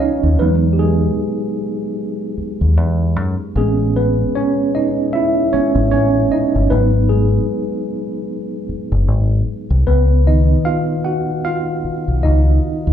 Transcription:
0.00 0.41 C#4 medium
0.00 0.02 D#4 medium
0.00 0.37 D#4 medium
0.00 0.40 F4 medium
0.00 0.41 C#5 loud
0.00 0.40 D#5 loud
0.00 0.40 F5 loud
0.23 0.37 D#2 medium
0.39 1.06 E2 loud
0.39 0.94 F#3 medium
0.39 0.80 G#3 medium
0.39 0.56 B3 medium
0.39 0.95 D#4 medium
0.39 0.54 B4 medium
0.73 0.79 G4 medium
0.79 2.34 G#3 medium
0.79 2.33 G#4 medium
2.38 muted fingered electric bass stroke soft
2.61 2.77 D#2 medium
2.77 3.16 E2 medium
3.16 3.35 F#2 loud
3.56 4.22 A1 loud
3.56 3.93 G#3 medium
3.56 3.96 B3 soft
3.56 4.36 C#4 medium
3.56 3.97 G#4 medium
3.96 4.32 B3 medium
3.96 4.36 B4 medium
4.35 4.54 C#4 medium
4.35 4.53 C#5 loud
4.75 5.11 D#4 medium
4.75 5.14 D#5 medium
5.13 5.51 E4 medium
5.13 5.53 E5 loud
5.53 5.88 G#3 medium
5.53 5.89 B3 soft
5.53 5.90 C#4 medium
5.53 5.89 C#5 loud
5.53 muted fingered electric bass stroke soft
5.75 5.89 G#1 loud
5.91 6.25 A1 medium
5.91 6.29 C#4 medium
5.91 6.32 C#5 loud
6.32 6.69 D#4 medium
6.32 6.72 D#5 loud
6.55 6.69 G1 medium
6.70 7.38 G#1 loud
6.70 7.85 F#3 medium
6.70 7.08 B3 medium
6.70 7.86 D#4 medium
6.70 7.11 B4 loud
7.09 8.64 G#3 medium
7.09 8.63 G#4 medium
8.69 muted fingered electric bass stroke soft
8.92 9.08 F#1 medium
9.08 9.41 G#1 medium
9.70 9.84 C2 loud
9.87 10.54 C#2 medium
9.87 10.23 B3 medium
9.87 10.23 B4 medium
10.27 12.93 D#3 medium
10.27 12.93 B3 soft
10.27 10.45 D#4 medium
10.27 10.45 D#5 medium
10.65 11.02 F4 medium
10.65 11.06 F5 loud
11.05 11.42 F#4 medium
11.05 11.45 F#5 medium
11.45 12.20 F4 medium
11.45 12.26 F5 loud
11.85 muted fingered electric bass stroke soft
12.08 12.21 B1 medium
12.23 12.58 C#2 medium
12.23 12.93 D#4 medium
12.23 12.93 D#5 loud
12.87 12.93 D#2 loud

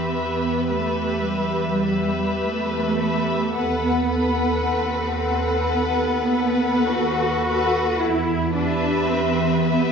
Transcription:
0.00 0.13 C4 soft
0.00 0.67 G4 soft
0.00 0.67 B4 soft
0.00 0.68 E5 soft
0.13 1.12 E2 soft
0.13 0.70 B3 soft
0.69 1.25 A3 soft
0.69 1.79 G4 soft
0.69 1.79 B4 soft
0.69 1.80 E5 soft
1.25 2.26 E2 soft
1.25 2.39 G3 medium
1.82 2.95 G4 soft
1.82 2.95 B4 soft
1.82 2.95 E5 soft
2.39 3.40 E2 soft
2.39 3.54 A3 medium
2.96 3.53 G4 soft
2.96 3.53 B4 soft
2.96 3.52 E5 soft
3.53 4.52 D#2 medium
3.53 4.64 B3 medium
3.53 4.08 A4 soft
3.53 4.08 B4 soft
3.53 4.08 F#5 soft
4.09 5.17 A4 soft
4.09 5.17 B4 soft
4.09 5.17 F#5 soft
4.64 5.61 D#2 medium
4.64 5.72 C4 medium
5.19 6.30 A4 soft
5.19 6.30 B4 soft
5.19 6.30 F#5 soft
5.74 6.78 D#2 medium
5.74 6.91 B3 medium
6.32 7.45 A4 soft
6.32 7.45 B4 soft
6.32 7.45 F#5 soft
6.91 7.88 D#2 medium
6.91 8.00 F#4 medium
7.47 8.00 A4 soft
7.47 7.99 B4 soft
7.47 7.99 F#5 soft
8.00 8.95 E2 medium
8.00 8.54 E4 medium
8.53 9.07 D4 medium
8.53 9.62 G4 soft
8.53 9.61 B4 soft
8.53 9.62 E5 soft
9.07 9.91 E2 medium
9.07 9.63 C4 medium
9.63 9.91 B3 medium
9.63 9.91 G4 soft
9.63 9.91 B4 soft
9.63 9.91 E5 soft

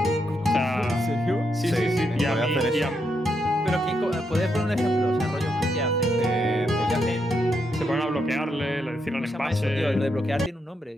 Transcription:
0.00 0.84 G#2 medium
0.00 0.44 D#3 medium
0.05 0.16 A#4 medium
0.45 0.86 A#3 soft
0.45 0.55 G#4 medium
0.83 2.55 A#2 medium
0.83 0.89 F#4 medium
0.90 1.75 F4 medium
1.28 1.71 D4 soft
1.71 2.14 F3 soft
1.76 1.97 F#4 medium
1.97 2.02 G#4 medium
2.16 2.58 D4 soft
2.16 2.60 B4 medium
2.58 3.44 D#3 medium
2.58 2.80 A#4 medium
2.82 3.25 F#4 medium
3.02 3.44 A#3 soft
3.25 3.67 G#4 medium
3.45 3.88 D#3 soft
3.68 4.12 F#4 medium
3.89 4.31 A#3 soft
4.12 4.34 F4 medium
4.32 5.98 G#2 medium
4.32 4.54 D#4 medium
4.55 4.61 F4 medium
4.75 5.16 B3 medium
4.75 5.20 F#4 medium
5.17 5.59 D#3 soft
5.17 5.40 G4 medium
5.41 5.59 G#4 medium
5.60 6.01 B3 soft
5.60 6.02 B4 loud
6.02 6.84 A#2 medium
6.02 6.24 A#4 loud
6.24 6.63 F#4 medium
6.44 6.86 D#4 medium
6.68 6.89 G#4 medium
6.87 7.70 A#2 medium
6.87 6.95 A#4 medium
6.95 7.01 G#4 medium
7.01 7.31 A#4 medium
7.30 7.72 A#3 medium
7.30 7.52 F#4 medium
7.52 7.73 F4 medium
7.72 8.59 D#3 medium
7.72 9.02 D#4 medium
8.16 8.59 A#3 soft
8.60 9.04 D#3 soft
9.06 9.49 A#3 soft
9.50 10.35 G#2 medium
9.94 10.46 G#3 soft
9.94 10.46 B3 soft
9.94 10.46 D#4 medium
10.38 10.46 D#3 medium
10.38 10.46 D#4 medium

